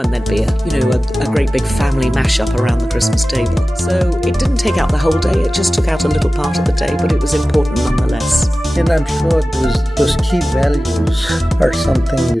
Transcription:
<<
  \new Staff \with { instrumentName = "Supersaw synth" } { \time 4/4 \key a \minor \tempo 4 = 136 a'16 a16 a16 r16 a16 a16 a16 a'16 a16 a16 gis'16 a16 a16 a'16 a16 a16 | c''16 e'16 e'16 r16 e'16 e'16 e'16 c''16 e'16 e'16 b'16 e'16 e'16 c''16 e'16 e'16 | d''16 f'16 f'16 r16 f'16 f'16 f'16 d''16 f'16 f'16 c''16 f'16 f'16 d''16 f'16 f'16 | c''16 f'16 f'16 r16 f'16 f'16 f'16 f''16 f'16 f'16 gis''16 f'16 f'16 gis''16 f'16 f'16 |
d''16 d'16 d'16 r16 d'16 d'16 d'16 d''16 d'16 d'16 c''16 d'16 d'16 d''16 d'16 d'16 | f''16 a'16 a'16 r16 a'16 a'16 a'16 f''16 a'16 a'16 e''16 a'16 a'16 f''16 a'16 a'16 | e''16 e'16 e'16 r16 e'16 e'16 e'16 e''16 e'16 e'16 d''16 e'16 e'16 e''16 e'16 e'16 | }
  \new Staff \with { instrumentName = "Analog synth bass" } { \clef bass \time 4/4 \key a \minor r8 a,,16 a,,16 r8 a,,16 a,16 r8 a,,16 a,16 r8 a,,16 e,,16 | r8 a,,16 a,,16 r8 a,,16 a,16 r8 a,,16 a,16 r8 a,,16 e,,16 | r8 f,16 f,16 r8 f,16 f,,16 r8 f,16 f,,16 r8 f,16 c,16 | r8 f,16 f,16 r8 f,16 f,,16 r8 f,16 f,16 r8 f,16 f,16 |
r8 d,16 d,16 r8 d,16 d,,16 r8 d,16 d,,16 r8 d,16 c,16 | r8 d,16 d,16 r8 d,16 d,,16 r8 d,16 d,,16 r8 d,16 c,16 | r8 e,16 e,16 r8 e,16 e,,16 r8 e,16 e,,16 r8 e,16 d,16 | }
  \new DrumStaff \with { instrumentName = "Drums" } \drummode { \time 4/4 <hh bd>16 hh16 hh16 hh16 <hh bd>16 hh16 hh16 hh16 <hh bd>16 hh16 hh16 hh16 <hh bd>16 hh16 hh16 hh16 | <hh bd>16 hh16 hh16 hh16 <hh bd>16 hh16 hh16 hh16 <hh bd>16 hh16 hh16 hh16 <hh bd>16 hh16 hh16 hh16 | <hh bd>16 hh16 hh16 hh16 <hh bd>16 hh16 hh16 hh16 <hh bd>16 hh16 hh16 hh16 <hh bd>16 hh16 hh16 hh16 | <hh bd>16 hh16 hh16 hh16 <hh bd>16 hh16 hh16 hh16 <hh bd>16 hh16 hh16 hh16 <hh bd>16 hh16 hh16 hh16 |
<hh bd>16 hh16 hho16 hh16 <hh bd>16 hh16 hho16 hh16 <hh bd>16 hh16 hho16 hh16 <hh bd>16 hh16 hho16 hh16 | <hh bd>16 hh16 hho16 hh16 <hh bd>16 hh16 hho16 hh16 <hh bd>16 hh16 hho16 hh16 <hh bd>16 hh16 hho16 hh16 | <hh bd>16 hh16 hho16 hh16 <hh bd>16 hh16 hho16 hh16 <hh bd>16 hh16 hho16 hh16 <hh bd>16 hh16 hho16 hh16 | }
>>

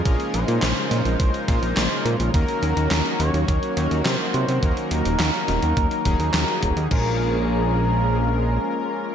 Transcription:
<<
  \new Staff \with { instrumentName = "Analog synth lead" } { \time 4/4 \key bes \minor \tempo 4 = 105 aes'8 c''2.~ c''8 | bes'4. des''4. c''4~ | c''8 bes'2.~ bes'8 | bes'1 | }
  \new Staff \with { instrumentName = "Analog polysynth" } { \time 4/4 \key bes \minor <aes bes des' f' bes'>2~ <aes bes des' f' bes'>8 <aes bes des' f' bes'>4. | <ges bes des' ees' bes'>2~ <ges bes des' ees' bes'>8 <ges bes des' ees' bes'>4. | <ges bes des' ees' bes'>2~ <ges bes des' ees' bes'>8 <ges bes des' ees' aes'>4. | <aes bes des' f' bes'>1 | }
  \new Staff \with { instrumentName = "Analog synth pad" } { \time 4/4 \key bes \minor << { <des f aes ees'>1 | <ees ges bes ges'>1~ | <ees ges bes ges'>1 | <f aes bes des' aes'>1 | } \\ { bes1 | des'1 | ees'1 | r1 | } >> }
  \new Staff \with { instrumentName = "Analog synth bass" } { \clef bass \time 4/4 \key bes \minor bes,,16 r16 bes,,16 bes,16 bes,,16 r16 bes,16 bes,,16 bes,,16 r16 bes,16 bes,,16 bes,,16 r16 bes,16 bes,,16 | ees,16 r16 ees,16 ees,16 ees,16 r16 ees,16 ees,16 ees,16 r16 ees,16 ees,16 c16 r16 c16 c16 | ees,16 r16 ees,16 ees,,16 ees,16 r16 ees,,16 ees,16 ees,16 r16 ees,,16 ees,16 ees,16 r16 ees,,16 ees,16 | bes,,2. r4 | }
  \new DrumStaff \with { instrumentName = "Drums" } \drummode { \time 4/4 <hh bd>16 hh16 hh16 hh16 <hc hh sn>16 hh16 <hh sn>16 hh16 <hh bd>16 hh16 <hh bd>16 hh16 <hc hh sn>8 hh16 hh16 | <hh bd>16 hh16 hh16 hh16 <hc hh sn>16 hh16 hh16 hh16 <hh bd>16 hh16 hh16 hh16 <hc hh sn>8 hh16 hh16 | <hh bd>16 hh16 hh16 hh16 <hc hh sn>16 hh16 <hh sn>16 hh16 <hh bd>16 hh16 <hh bd>16 hh16 <hc hh sn>16 hh16 <hh bd>16 hh16 | <cymc bd>4 r4 r4 r4 | }
>>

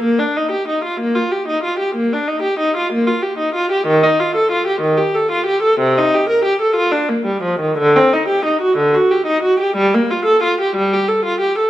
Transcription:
\new Staff \with { instrumentName = "Viola" } { \time 12/8 \key bes \major \tempo 4. = 62 bes16 d'16 ees'16 g'16 ees'16 f'16 bes16 f'16 g'16 ees'16 f'16 g'16 bes16 d'16 ees'16 g'16 ees'16 f'16 bes16 f'16 g'16 ees'16 f'16 g'16 | \key d \phrygian ees16 ees'16 f'16 a'16 f'16 g'16 ees16 g'16 a'16 f'16 g'16 a'16 c16 ees'16 g'16 bes'16 g'16 a'16 f'16 d'16 bes16 g16 f16 ees16 | d16 c'16 ees'16 g'16 ees'16 fis'16 d16 fis'16 g'16 ees'16 fis'16 g'16 g16 bes16 f'16 a'16 f'16 g'16 g16 g'16 a'16 f'16 g'16 a'16 | }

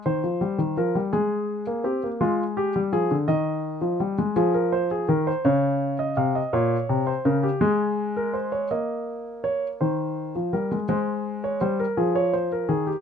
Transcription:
<<
  \new Staff \with { instrumentName = "Grand piano" } { \time 6/8 \key bes \dorian \tempo 4. = 55 c''4 bes'8 aes'4 g'8 | f'8 g'8 aes'8 ees''4. | aes'16 bes'16 c''16 aes'16 bes'16 c''16 des''8. ees''16 f''16 ees''16 | des''8. c''16 bes'16 g'16 aes'8. bes'16 c''16 des''16 |
ees''4 des''8 c''4 bes'8 | c''8. des''16 c''16 bes'16 aes'16 des''16 c''16 bes'16 aes'16 g'16 | }
  \new Staff \with { instrumentName = "Grand piano" } { \clef bass \time 6/8 \key bes \dorian ees16 f16 g16 ees16 f16 g16 aes8. bes16 c'16 bes16 | aes8. g16 f16 d16 ees8. f16 g16 aes16 | f4 ees8 des4 c8 | bes,8 c8 des8 aes4. |
bes4. ees8. f16 g16 aes16 | aes4 g8 f4 ees8 | }
>>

